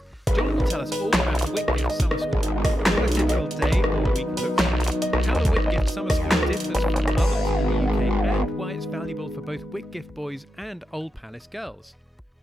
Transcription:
0.27 wobble bass G#1, analog synth pad D#3 G#3 B3, grand piano B4, kick, closed hi-hat
0.38 grand piano D#4, cross-stick
0.49 grand piano D#4
0.60 grand piano B4, kick
0.70 grand piano D#4, closed hi-hat
0.82 grand piano D#4
0.92 grand piano B4, open hi-hat
1.03 grand piano D#4
1.13 wobble bass B1, grand piano C#5, snare, clap, closed hi-hat
1.25 grand piano D#4
1.35 grand piano D#4, closed hi-hat
1.39 closed hi-hat
1.42 closed hi-hat
1.46 grand piano D#4, closed hi-hat
1.57 grand piano D#5, closed hi-hat
1.68 wobble bass B1, grand piano D#4, cross-stick
1.78 grand piano D#4, closed hi-hat
1.90 grand piano D#5, closed hi-hat
2.00 grand piano D#4, kick, closed hi-hat
2.11 grand piano D#4, cross-stick
2.21 grand piano D#5
2.33 wobble bass G#1, grand piano D#4, kick
2.43 grand piano D#4, closed hi-hat
2.54 grand piano D#4
2.64 grand piano D#5, kick, cross-stick, open hi-hat
2.76 grand piano D#4
2.86 grand piano D#4, snare, clap, closed hi-hat
2.98 wobble bass B1, cross-stick
3.08 grand piano D#4, closed hi-hat
3.12 closed hi-hat
3.15 closed hi-hat
3.19 grand piano D#4, closed hi-hat
3.29 grand piano D#5, closed hi-hat
3.41 grand piano D#4
3.51 grand piano D#4, closed hi-hat
3.62 wobble bass B1, grand piano D#4, cross-stick, closed hi-hat
3.72 wobble bass G#1, analog synth pad F#3, grand piano B4, kick, closed hi-hat
3.84 grand piano D#4, cross-stick
3.94 grand piano D#4
4.05 grand piano B4, kick
4.16 grand piano D#4, closed hi-hat
4.27 grand piano D#4
4.37 grand piano B4, open hi-hat
4.49 grand piano D#4
4.59 wobble bass B1, grand piano C#5, snare, clap, closed hi-hat
4.70 grand piano D#4
4.80 grand piano D#4, closed hi-hat
4.84 closed hi-hat
4.88 closed hi-hat
4.92 grand piano D#4, closed hi-hat
5.02 grand piano D#5, closed hi-hat
5.13 wobble bass B1, grand piano D#4, cross-stick
5.23 grand piano D#4, closed hi-hat
5.35 wobble bass D#2, grand piano D#5, closed hi-hat
5.45 grand piano D#4, kick, closed hi-hat
5.56 wobble bass G#1, grand piano D#4, cross-stick
5.67 grand piano D#5
5.78 grand piano D#4, kick
5.88 grand piano D#4, closed hi-hat
6.00 grand piano D#4
6.10 wobble bass D#2, grand piano D#5, kick, cross-stick, open hi-hat
6.21 grand piano D#4
6.31 grand piano D#4, snare, clap, closed hi-hat
6.43 cross-stick
6.53 grand piano D#4, closed hi-hat
6.57 closed hi-hat
6.60 closed hi-hat
6.64 grand piano D#4, closed hi-hat
6.75 wobble bass G#1, grand piano B4, closed hi-hat
6.86 grand piano D#4
6.96 closed hi-hat
7.08 grand piano D#4, cross-stick, closed hi-hat
7.18 wobble bass G#1, analog synth pad D#3 G#3 B3, grand piano B4, kick, crash

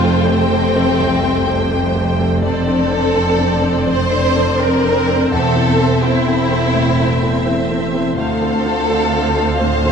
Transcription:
Already playing: double bass section F1, grand piano F2 C4 G4 A4, cello section F2, viola section A3 C5, violin section F4 G5
0.03 grand piano C4 G4 A4
0.28 violin section C4, grand piano C4 G4 A4
0.52 grand piano C4 G4 A4
0.75 grand piano C4 G4 A4
0.99 grand piano C2
1.23 grand piano C4 G4 A4
1.47 grand piano C4 G4 A4
1.70 grand piano C4 G4 A4
1.95 grand piano C4 G4 A4
2.19 grand piano C4 G4 A4
2.42 grand piano F2, viola section C4 C5, violin section A4 D5
2.66 grand piano C4 D4 A4
2.91 grand piano C4 D4 A4
3.15 grand piano C4 D4 A4
3.38 grand piano C4 D4 A4
3.63 grand piano C4 D4 A4
3.87 grand piano F2, violin section C5
4.11 grand piano C4 D4 A4
4.35 grand piano C4 D4 A4
4.59 grand piano C4 D4 A4, violin section A#4
4.83 grand piano C4 D4 A4
5.08 grand piano C4 D4 A4
5.32 double bass section E1, grand piano E2, cello section E2, violin section A4 E5
5.56 grand piano C4 E4 A4
5.80 grand piano C4 E4 A4
6.04 grand piano C4 E4 A4, violin section E4
6.28 grand piano C4 E4 A4
6.51 grand piano C4 E4 A4
6.75 grand piano A2
6.98 grand piano C4 E4 A4
7.22 grand piano C4 E4 A4
7.46 grand piano C4 E4 A4
7.70 grand piano C4 E4 A4
7.94 grand piano C4 E4 A4
8.18 grand piano D2, cello section D2, double bass section D2, viola section A3 C5, violin section A4 F5
8.41 grand piano C4 F4 A4
8.66 grand piano C4 F4 A4
8.89 grand piano C4 F4 A4
9.13 grand piano C4 F4 A4
9.37 grand piano C4 F4 A4
9.61 grand piano A2, violin section C5
9.85 grand piano C4 F4 A4

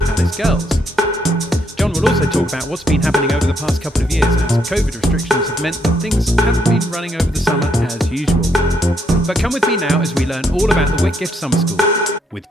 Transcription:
Already playing: analog synth bass F1
0.05 cabasa
0.17 analog synth bass F2, open hi-hat
0.33 cabasa
0.44 analog synth bass D1, low conga, cabasa
0.59 cabasa
0.71 analog synth bass D1, kick, open hi-hat
0.87 cabasa
0.98 cross-stick, cabasa
1.14 cabasa
1.25 open hi-hat, low conga
1.41 cabasa
1.52 kick, cabasa
1.68 cabasa
1.79 analog synth bass F1, kick, open hi-hat
1.95 analog synth bass F1, cabasa
2.06 cross-stick, low conga, cabasa
2.22 cabasa
2.34 analog synth bass F2, open hi-hat
2.49 cabasa
2.61 cabasa
2.76 cabasa
2.87 analog synth bass D1, kick, open hi-hat, low conga
3.03 analog synth bass C2, cabasa
3.14 cross-stick, cabasa
3.30 kick, cabasa
3.41 analog synth bass F2, kick, open hi-hat
3.57 cabasa
3.68 kick, cabasa
3.84 cabasa
3.95 analog synth bass A#1, kick, open hi-hat
4.11 analog synth bass A#1, cabasa
4.22 cross-stick, low conga, cabasa
4.38 cabasa
4.49 analog synth bass A#2, open hi-hat
4.65 cabasa
4.77 analog synth bass F1, cabasa
4.92 cabasa
5.04 analog synth bass F1, kick, open hi-hat, low conga
5.19 cabasa
5.31 cross-stick, cabasa
5.46 cabasa
5.57 open hi-hat
5.73 cabasa
5.85 kick, low conga, cabasa
6.00 cabasa
6.11 analog synth bass A#1, open hi-hat
6.27 analog synth bass A#1, cabasa
6.38 cross-stick, cabasa
6.54 cabasa
6.66 analog synth bass A#2, open hi-hat, low conga
6.81 cabasa
6.93 cabasa
7.08 cabasa
7.20 analog synth bass F1, kick, open hi-hat
7.35 analog synth bass F1, cabasa
7.47 cross-stick, low conga, cabasa
7.62 kick, cabasa
7.74 analog synth bass A#2, kick, open hi-hat
7.90 cabasa
8.01 kick, cabasa
8.16 cabasa
8.28 analog synth bass F1, kick, open hi-hat, low conga
8.43 analog synth bass F1, cabasa
8.55 cross-stick, cabasa
8.70 cabasa
8.82 analog synth bass F2, open hi-hat
8.98 cabasa
9.09 analog synth bass D1, low conga, cabasa
9.24 cabasa
9.36 analog synth bass D1, kick, open hi-hat
9.51 cabasa
9.63 cross-stick, cabasa
9.78 cabasa
9.90 open hi-hat, low conga
10.05 cabasa
10.17 kick, cabasa
10.32 cabasa
10.44 analog synth bass F1, kick, open hi-hat
10.59 analog synth bass F1, cabasa
10.71 cross-stick, low conga, cabasa
10.87 cabasa
10.98 analog synth bass F2, open hi-hat
11.14 cabasa
11.25 cabasa
11.40 cabasa
11.52 open hi-hat, low conga
11.67 cabasa
11.79 cross-stick, cabasa
11.95 cabasa
12.06 open hi-hat

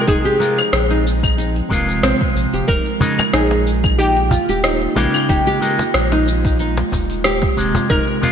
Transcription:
Already playing: clean electric guitar C3 G#3, ambient pad F3 G#3 C4 G5
0.01 oud A#4
0.07 sub bass D#1, nylon-string guitar D#4, oud G#4, kick, open hi-hat, shaker
0.25 nylon-string guitar G4, open hi-hat
0.39 clean electric guitar C3 G#3 F4, nylon-string guitar A#4, shaker
0.58 cross-stick, open hi-hat, claves, shaker
0.73 sub bass A#1, cross-stick, open hi-hat, shaker
0.90 nylon-string guitar D#4, open hi-hat
1.07 shaker
1.23 nylon-string guitar D#4, kick, open hi-hat, claves, shaker
1.38 nylon-string guitar D#4, open hi-hat, shaker
1.56 open hi-hat
1.69 sub bass D#1, clean electric guitar C3 G#3, nylon-string guitar A#3, kick, shaker
1.73 clean electric guitar F4
1.89 open hi-hat, shaker
2.03 sub bass A#1, nylon-string guitar C4, cross-stick, open hi-hat, shaker
2.21 kick, open hi-hat
2.36 sub bass A#1, shaker
2.53 sub bass D#1, nylon-string guitar G4, open hi-hat, shaker
2.68 sub bass D#1, ambient pad D#3 A#3 F4, nylon-string guitar D#4, oud A#4, kick, open hi-hat, shaker
2.86 open hi-hat
3.00 clean electric guitar C#3 G#3 D#4, cajon bass, shaker
3.19 cajon slap, open hi-hat, claves, shaker
3.33 sub bass A#1, nylon-string guitar D#4, oud G#4, cross-stick, open hi-hat, shaker
3.51 cajon slap, open hi-hat
3.67 shaker
3.84 kick, open hi-hat, claves, shaker
3.99 nylon-string guitar D#4, oud G4, open hi-hat, shaker
4.16 open hi-hat
4.31 oud F4, cajon bass, shaker
4.49 sub bass D#1, nylon-string guitar G4, open hi-hat, shaker
4.64 oud D#4, cross-stick, open hi-hat, shaker
4.82 open hi-hat
4.95 sub bass A#1, clean electric guitar C#3 G#3 G4, nylon-string guitar A#3, cajon slap, shaker
5.14 nylon-string guitar F4, open hi-hat, claves, shaker
5.29 sub bass D#1, nylon-string guitar D#4, oud G4, kick, open hi-hat, shaker
5.47 nylon-string guitar G4, open hi-hat
5.61 clean electric guitar C#3 G#3 D#4, nylon-string guitar A#4, shaker
5.79 cajon slap, open hi-hat, shaker
5.94 sub bass A#1, cross-stick, open hi-hat, shaker
6.12 nylon-string guitar D#4, cajon slap, open hi-hat
6.28 shaker
6.45 nylon-string guitar D#4, kick, open hi-hat, shaker
6.59 nylon-string guitar D#4, open hi-hat, shaker
6.77 cajon slap, open hi-hat
6.92 sub bass D#1, kick, cajon bass, shaker
7.10 open hi-hat, shaker
7.24 nylon-string guitar G4, cross-stick, open hi-hat, shaker
7.42 kick, cajon slap, open hi-hat
7.56 sub bass D#1, clean electric guitar C3 G#3, shaker
7.75 nylon-string guitar F4, cajon bass, open hi-hat, shaker
7.90 sub bass D#1, ambient pad F3 C4 G5, nylon-string guitar D#4, oud A#4, kick, open hi-hat, shaker
8.07 open hi-hat
8.22 clean electric guitar C3 G#3 F4, cajon bass, shaker

